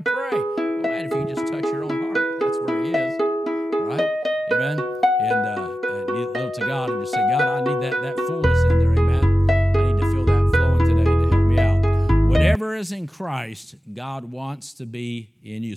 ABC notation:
X:1
M:4/4
L:1/8
Q:"Swing 16ths" 1/4=115
K:Elyd
V:1 name="Ukulele"
B G E e G E G E | B G E e G E G d | d B F f B F B F | d B F f B F B F |
B E G E e G E G | B E G E e G E d |]
V:2 name="Fingered electric bass" clef=bass
z8 | z8 | z8 | z8 |
E,,,3 F,,,4 F,,, | E,,,3 F,,,3 G,,, D,, |]